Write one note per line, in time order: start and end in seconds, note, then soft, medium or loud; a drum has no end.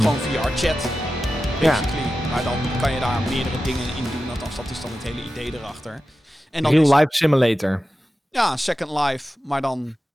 0.00 0.17 D2 loud
0.00 0.22 D3 loud
0.00 0.23 A3 loud
0.00 0.19 D4 medium
0.00 0.19 B4 medium
0.00 crash medium
0.04 0.23 D4 loud
0.04 snare loud
0.19 0.41 E4 medium
0.19 0.39 C5 loud
0.23 0.37 D2 loud
0.23 0.42 D3 medium
0.23 0.43 A3 loud
0.23 0.43 D4 loud
0.40 0.57 E1 loud
0.40 0.63 E2 medium
0.40 0.62 B2 loud
0.40 0.64 E3 loud
0.40 0.62 E4 medium
0.40 0.63 C5 loud
0.40 kick loud
0.40 crash medium
0.63 0.77 E1 medium
0.63 0.82 E2 medium
0.63 0.83 B2 medium
0.63 0.84 E3 loud
0.63 0.82 F#4 medium
0.63 0.84 D5 medium
0.63 kick medium
0.80 0.97 E1 loud
0.80 1.03 E2 medium
0.80 1.02 B2 loud
0.80 1.01 B4 medium
0.80 1.02 F#5 loud
0.80 crash medium
0.85 1.04 E3 medium
0.85 snare loud
1.02 1.18 E1 medium
1.02 1.24 E2 medium
1.02 1.24 B2 loud
1.02 1.25 E3 loud
1.02 1.21 G4 medium
1.02 1.23 E5 medium
1.22 1.38 E1 loud
1.22 1.43 E2 medium
1.22 1.43 B2 loud
1.22 1.44 E3 medium
1.22 1.51 G4 medium
1.22 1.53 D5 medium
1.22 kick loud
1.22 crash medium
1.44 1.58 E1 loud
1.44 1.63 E2 medium
1.44 1.62 B2 medium
1.44 1.64 E3 loud
1.44 kick medium
1.53 1.63 G4 medium
1.53 1.63 E5 medium
1.63 1.78 E1 loud
1.63 1.84 E2 loud
1.63 1.83 B2 loud
1.63 1.86 E3 loud
1.63 1.81 B4 medium
1.63 1.84 F#5 medium
1.63 snare loud
1.63 crash medium
1.82 1.98 E1 loud
1.82 2.03 E2 loud
1.82 2.04 B2 loud
1.82 2.05 E3 loud
1.82 3.20 B4 medium
1.82 3.21 G5 loud
1.82 kick loud
2.04 2.19 E1 medium
2.04 2.23 E2 medium
2.04 2.23 B2 loud
2.04 2.24 E3 loud
2.04 high tom medium
2.24 2.38 E1 medium
2.24 2.44 E2 medium
2.24 2.44 B2 medium
2.24 2.44 E3 medium
2.24 high tom medium
2.36 snare medium
2.44 2.58 E1 loud
2.44 2.63 E2 medium
2.44 2.64 B2 medium
2.44 2.64 E3 medium
2.44 mid tom medium
2.64 2.78 G1 medium
2.64 2.84 E2 loud
2.64 2.85 B2 loud
2.64 2.86 E3 loud
2.64 mid tom medium
2.75 mid tom medium
2.85 2.98 A1 medium
2.85 3.03 E2 medium
2.85 3.04 B2 loud
2.85 3.05 E3 loud
2.85 kick loud
2.85 mid tom medium
3.04 3.18 E1 loud
3.04 3.24 E2 medium
3.04 3.25 B2 medium
3.04 3.25 E3 medium
3.04 mid tom loud
3.15 mid tom medium
3.25 3.39 E1 loud
3.25 3.45 E2 loud
3.25 3.45 B2 loud
3.25 3.46 E3 loud
3.25 snare loud
3.44 3.58 E1 medium
3.44 3.64 E2 medium
3.44 3.64 B2 loud
3.44 3.65 E3 loud
3.44 floor tom loud
3.55 floor tom loud
3.65 3.80 E1 medium
3.65 3.84 E2 medium
3.65 3.85 B2 loud
3.65 3.85 E3 loud
3.65 kick loud
3.65 crash loud
3.75 kick medium
3.85 4.00 E1 medium
3.85 4.04 E2 medium
3.85 4.04 B2 medium
3.85 4.05 E3 medium
3.85 kick medium
4.04 4.19 E1 medium
4.04 4.22 E2 medium
4.04 4.23 B2 medium
4.04 4.24 E3 medium
4.04 snare loud
4.04 open hi-hat medium
4.23 4.39 E1 medium
4.23 4.43 E2 medium
4.23 4.44 B2 medium
4.23 4.45 E3 medium
4.36 kick medium
4.45 4.60 E1 medium
4.45 4.63 E2 medium
4.45 4.64 B2 loud
4.45 4.64 E3 medium
4.45 kick medium
4.45 open hi-hat medium
4.56 kick medium
4.64 4.80 E1 medium
4.64 4.83 E2 medium
4.64 4.84 B2 medium
4.64 4.84 E3 loud
4.64 kick medium
4.84 5.00 E1 medium
4.84 5.05 E2 medium
4.84 5.04 B2 medium
4.84 5.05 E3 medium
4.84 snare loud
4.84 open hi-hat medium
5.04 5.21 D2 medium
5.04 5.22 D3 medium
5.04 5.22 A3 medium
5.04 5.23 D4 loud
5.04 kick loud
5.23 5.40 D2 medium
5.23 5.44 D3 medium
5.23 5.45 A3 loud
5.23 5.45 D4 loud
5.23 open hi-hat medium
5.45 5.61 D2 medium
5.45 5.64 D3 medium
5.45 5.64 A3 medium
5.45 5.65 D4 medium
5.45 kick medium
5.65 5.82 D2 medium
5.65 5.84 D3 medium
5.65 5.84 A3 medium
5.65 5.85 D4 medium
5.65 open hi-hat soft
5.69 snare loud
5.85 6.05 D3 medium
5.85 6.02 D3 medium
5.85 6.06 A3 medium
5.85 6.06 D4 medium
5.98 kick medium
6.06 6.22 D2 medium
6.06 6.26 D3 medium
6.06 6.26 A3 medium
6.06 6.27 D4 medium
6.06 kick medium
6.06 open hi-hat medium
6.18 kick medium
6.27 6.43 C2 medium
6.27 6.47 D3 medium
6.27 6.48 A3 medium
6.27 6.48 D4 loud
6.27 kick medium
6.48 6.63 A2 medium
6.48 6.68 D3 medium
6.48 6.68 A3 medium
6.48 6.69 D4 loud
6.48 snare medium
6.48 open hi-hat medium
6.68 6.83 C3 medium
6.68 6.88 D3 medium
6.68 6.89 A3 medium
6.68 6.89 D4 medium
6.79 kick medium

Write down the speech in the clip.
gewoon VR-chat. Basically. Maar dan kan je daar meerdere dingen in doen. Althans, dat is dan het hele idee erachter. En dan Real is, Life Simulator. ja, Second Life, maar dan